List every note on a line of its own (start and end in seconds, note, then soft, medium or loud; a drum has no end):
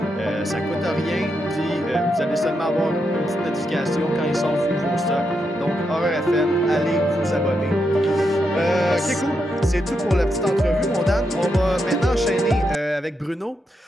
0.02 1.93 G2 medium
0.02 1.93 D#3 medium
0.02 0.14 G3 medium
0.02 1.93 A#3 medium
0.02 5.75 G4 medium
0.02 1.93 D5 medium
0.14 0.26 A#3 medium
0.26 0.38 D4 medium
0.38 0.50 D#4 medium
0.50 0.62 G4 medium
0.62 0.74 D#4 medium
0.75 0.86 D4 medium
0.86 0.98 A#3 medium
0.98 1.10 G3 medium
1.10 1.22 A#3 medium
1.22 1.34 D4 medium
1.34 1.46 D#4 medium
1.46 1.58 G4 medium
1.58 1.70 D#4 medium
1.70 1.82 D4 medium
1.82 1.94 A#3 medium
1.94 5.75 D3 medium
1.94 2.06 F3 medium
1.94 5.75 A#3 medium
1.94 7.67 F4 medium
1.94 2.19 F5 loud
2.06 2.18 G3 medium
2.17 2.30 A#3 medium
2.17 2.67 D#5 loud
2.30 2.42 D4 medium
2.43 2.54 F4 medium
2.54 2.66 D4 medium
2.65 2.78 A#3 medium
2.65 2.91 D5 medium
2.78 2.90 G3 medium
2.89 3.02 F3 medium
2.89 3.62 C5 medium
3.02 3.14 G3 medium
3.14 3.26 A#3 medium
3.26 3.38 D4 medium
3.39 3.50 F4 medium
3.51 3.62 D4 medium
3.62 3.74 A#3 medium
3.74 3.86 G3 medium
3.86 3.98 F3 medium
3.86 4.37 A#4 medium
3.98 4.10 G3 medium
4.10 4.22 A#3 medium
4.22 4.34 D4 medium
4.34 4.46 F4 medium
4.34 4.85 D5 medium
4.46 4.58 D4 medium
4.59 4.70 A#3 medium
4.71 4.82 G3 medium
4.82 4.94 F3 medium
4.82 5.31 F5 loud
4.95 5.06 G3 medium
5.07 5.18 A#3 medium
5.18 5.30 D4 medium
5.31 5.42 F4 medium
5.43 5.54 D4 medium
5.55 5.66 A#3 medium
5.67 5.78 G3 medium
5.79 9.59 G2 medium
5.79 9.59 D#3 medium
5.79 5.90 F3 medium
5.79 7.69 C4 medium
5.79 7.69 A4 medium
5.91 6.02 A3 medium
6.03 6.14 C4 medium
6.15 6.26 D#4 medium
6.26 6.76 F4 medium
6.26 6.38 F4 medium
6.39 6.50 D#4 medium
6.51 6.62 C4 medium
6.63 6.74 A3 medium
6.74 6.86 F3 medium
6.74 7.24 D5 loud
6.87 6.98 A3 medium
6.99 7.10 C4 medium
7.11 7.22 D#4 medium
7.23 7.34 F4 medium
7.23 7.71 C5 medium
7.35 7.46 D#4 medium
7.47 7.58 C4 medium
7.59 7.70 A3 medium
7.71 7.82 G3 medium
7.71 9.61 G4 medium
7.71 9.11 G4 loud
7.71 9.61 A#4 medium
7.71 9.61 D5 medium
7.83 7.94 A#3 medium
7.95 8.06 D4 medium
8.07 8.18 D#4 medium
8.18 8.30 G4 medium
8.31 8.42 D#4 medium
8.43 8.54 D4 medium
8.55 8.66 A#3 medium
8.67 8.78 G3 medium
8.79 8.90 A#3 medium
8.91 9.02 D4 medium
9.03 9.14 D#4 medium
9.15 9.26 G4 medium
9.27 9.38 D#4 medium
9.39 9.50 D4 medium
9.51 9.62 A#3 medium
9.63 12.75 D3 medium
9.63 9.74 F3 medium
9.63 12.75 A#3 medium
9.63 12.75 F4 medium
9.63 12.75 G4 medium
9.63 9.72 G4 medium
9.63 kick medium
9.63 shaker soft
9.75 9.86 G3 medium
9.87 10.02 G1 medium
9.87 9.98 A#3 medium
9.87 9.91 D5 medium
9.87 shaker medium
9.99 10.10 D4 medium
9.99 10.05 G5 medium
9.99 shaker soft
10.11 10.17 D4 medium
10.11 10.22 F4 medium
10.11 10.60 G4 medium
10.11 kick medium
10.11 shaker soft
10.23 10.34 D4 medium
10.23 10.32 G4 medium
10.35 10.50 G1 medium
10.35 10.46 A#3 medium
10.35 shaker medium
10.46 10.58 G3 medium
10.46 10.51 D5 medium
10.46 shaker soft
10.59 10.70 F3 medium
10.59 10.85 D#5 loud
10.59 10.65 G5 medium
10.59 kick medium
10.59 shaker soft
10.71 10.82 G3 medium
10.71 10.77 D4 medium
10.83 10.98 G1 loud
10.83 10.94 A#3 medium
10.83 10.92 G4 loud
10.83 11.55 D5 loud
10.83 shaker medium
10.94 11.06 D4 medium
10.94 shaker soft
11.07 11.18 F4 medium
11.07 kick medium
11.07 shaker soft
11.19 11.30 D4 medium
11.19 11.25 G5 medium
11.30 11.46 G1 loud
11.30 11.42 A#3 medium
11.30 11.37 D4 medium
11.30 shaker medium
11.42 11.54 G3 medium
11.42 11.52 G4 loud
11.42 shaker soft
11.54 11.66 F3 medium
11.54 kick loud
11.54 shaker soft
11.66 11.78 G3 medium
11.66 11.71 D5 medium
11.78 11.94 G1 medium
11.78 11.90 A#3 medium
11.78 11.85 G5 medium
11.78 shaker medium
11.91 12.02 D4 medium
11.91 11.97 D4 medium
11.91 shaker soft
12.02 12.14 F4 medium
12.02 12.12 G4 medium
12.02 12.52 A#4 medium
12.02 kick loud
12.02 shaker soft
12.14 12.26 D4 medium
12.26 12.42 G1 medium
12.26 12.38 A#3 medium
12.26 12.31 D5 medium
12.26 shaker medium
12.38 12.50 G3 medium
12.38 12.45 G5 medium
12.38 shaker soft
12.50 12.62 F3 medium
12.50 12.57 D4 medium
12.50 12.75 G5 loud
12.50 kick medium
12.50 shaker soft
12.62 12.74 G3 medium
12.62 12.72 G4 medium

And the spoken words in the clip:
Euh, ça coûte rien. Puis, vous allez seulement avoir une petite notification quand il sort du nouveau stock. Donc, Horror FM, allez vous abonner. ok, cool. C'est tout pour la petite entrevue, mon Dan. On va maintenant enchaîner avec Bruno.